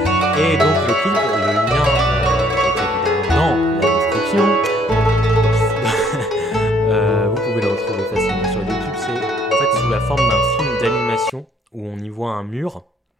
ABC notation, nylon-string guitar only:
X:1
M:3/4
L:1/8
Q:"Swing" 1/4=112
K:A
V:1 name="Nylon-string guitar"
F,2 [FGc]2 [FGc]2 | B,2 [ABd]2 [ABd]2 | E,2 [EFG]2 [EFG]2 | A,2 [ABc]2 [ABc]2 |
A,2 [EAc]2 [EAc]2 | F,2 [EFA]2 [EFA]2 | B,2 [ABd]2 [ABd]2 |]